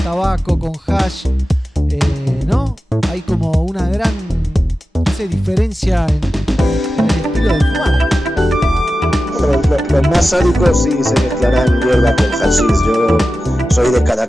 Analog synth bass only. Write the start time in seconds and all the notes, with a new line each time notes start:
0.23 E1
0.49 E1
0.88 E2
1.25 C2
1.76 D2
2.01 E2
2.27 B1
2.41 G#1
2.52 A1
2.92 A2
3.28 A1
3.79 C2
4.30 E1
4.56 E1
4.95 E2
5.32 G1
5.83 A1
6.22 F#1
6.34 G1
6.48 G#1
6.59 A1
6.99 A2
7.35 A1
7.86 C2
8.37 E1
8.62 E1
9.02 E2
9.39 C2
9.90 D2
10.15 E2
10.40 B1
10.55 G#1
10.66 A1
11.05 A2
11.42 A1
11.93 C2
12.44 E1
12.69 E1
13.09 E2
13.46 C2
13.96 D2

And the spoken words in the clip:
tabaco, con hash, eh, ¿no? Hay como una gran, no sé, diferencia en, en el estilo de fumar. Hombre, lo, los más sádicos sí se mezclarán hierba con hashish. Yo soy de cada